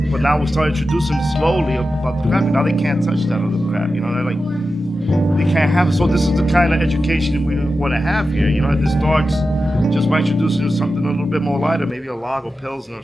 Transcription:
Already playing: C2 D3 D#3 G3 A#3
0.89 A#5
1.12 G5
1.36 D#5
2.25 A#2 F3
2.29 G#3 C4
2.34 C#4
2.41 D4
5.08 G2 D#3 F3 B3
5.13 D4
6.00 C2 D#3
6.04 G3 A#3
6.09 D4
8.37 C2 D#3 G3 A#3
8.42 D3
8.86 G5
9.33 D#5
9.75 A#2 F3
9.80 G#3 C4
9.84 D4

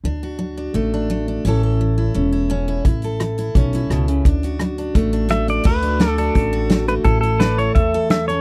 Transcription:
0.04 D2 D3 D4
0.23 F#4
0.39 F#3
0.57 D4
0.74 A1 A2 A3
0.94 D4
1.10 F#3 A3
1.28 D4
1.45 A1 A2 E3 C#4 E4 A4
1.63 A4
1.81 E3
1.98 E4
2.14 E1 A2 C#4
2.33 E4
2.50 E3 C#4
2.68 E4
2.85 A1 A2 E4, kick, closed hi-hat
3.02 A4, closed hi-hat
3.20 E3, cross-stick, closed hi-hat
3.38 E4, closed hi-hat
3.55 B1 A2 C#4, kick, closed hi-hat
3.73 E4, closed hi-hat
3.89 C#2 B2, cross-stick, closed hi-hat
4.08 C#3, closed hi-hat
4.25 D2 D3 D4, kick, closed hi-hat
4.43 F#4, closed hi-hat
4.59 F#3, cross-stick, closed hi-hat
4.78 D4, closed hi-hat
4.95 A1 A2 A3, kick, closed hi-hat
5.13 D4, closed hi-hat
5.29 F#3 A3 E5, cross-stick, closed hi-hat
5.48 D4 D5, closed hi-hat
5.64 D2 D3 F#4 B4, kick, crash
5.82 D4, closed hi-hat
6.00 F#3 F#4 A4 D5, snare, closed hi-hat
6.09 A4
6.18 D4 A4, closed hi-hat
6.35 A1 A2, kick, closed hi-hat
6.53 F#4
6.70 F#3, snare, closed hi-hat
6.88 A3 B4, closed hi-hat
7.04 A1 A2 E4 A4, kick, closed hi-hat
7.21 E4 A4, closed hi-hat
7.40 E3 A4 B4 D5, snare, closed hi-hat
7.58 E4 C#5, closed hi-hat
7.75 E2 A2 E5, kick, closed hi-hat
7.94 A4
8.10 E3 E5, snare, closed hi-hat
8.28 C#4 C#5, closed hi-hat

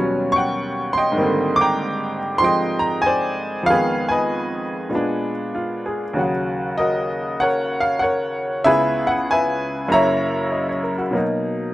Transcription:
Already playing: D#2 B2 F#3 G3 C#4 C#5
0.32 C#6
0.36 F#5 G5
0.93 C6
0.98 D#5 G5
1.12 G#2 D#3
1.17 G3 A#3 C4
1.23 D3
1.56 D6
1.61 G5 A#5
2.38 F3 G#3 C6
2.43 C4 D#5 G5
2.79 A#5
3.02 G#5
3.06 C5 D5
3.63 F2 D#3 F5
3.70 G#3 B3 G#4 B4
4.09 B4 D#5 G#5
4.90 A#2 G#3 B3
4.95 D4
5.55 F4
5.86 G#4
6.13 D#2 C#3 F#3
6.18 F#4
6.78 F#4 A#4 D#5
7.40 A#4 C#5 F#5
7.80 F5
7.99 A#4 C#5 F#5
8.64 C#2 C#3 B3 E4 G#4 B4 E5
9.07 F#5
9.31 B4 E5 G#5
9.88 F#2 C#3 A#3 E4 A#5
9.94 C#5 E5
10.52 D#5
10.69 C#5
10.83 A#4
10.98 F#4
11.11 B2 F#3 A#3
11.16 D#4

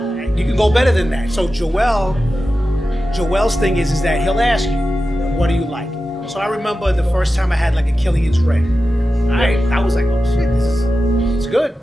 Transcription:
Already playing: A#2 A#3 G#4 C#5
0.26 G#1
0.63 C#2
0.84 D#2
0.99 D#1 D#3
1.29 C#4
1.44 F#4
2.24 F5
2.46 G#1
2.82 D#1
3.55 D#1
4.65 D#1
5.38 A#1
6.85 A#1 A#2
7.05 A#3
7.67 G#4 C#5
8.31 D#2
8.67 A#1
9.41 A#1
10.51 A#1
11.24 F1

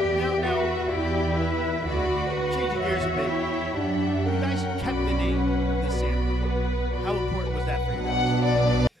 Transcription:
Already playing: E2 G4 G5
0.00 D5
0.42 F#4 B4 E5
0.89 E2 E4 G4 D5 G5
1.38 B4 E5
1.84 D2 F#4 D5 B5
2.31 B4 F#5
2.79 E2 C#5 E5
3.25 E4 C#5 E5 G5
3.75 F#2 D4 G4 E5 F#5
4.26 C#4 A#4 F#5 G5
4.82 B1 C#4 F#4 D5 B5
5.37 B4 F#5
5.90 B1 B3 F#4 D5 B5
6.41 B4
6.45 F#5
6.94 B1 F#4 D5 B5
7.44 B4 F#5
7.49 B4
7.94 B1 B2 F#3 B3 D4 B4 F#5
8.45 D5

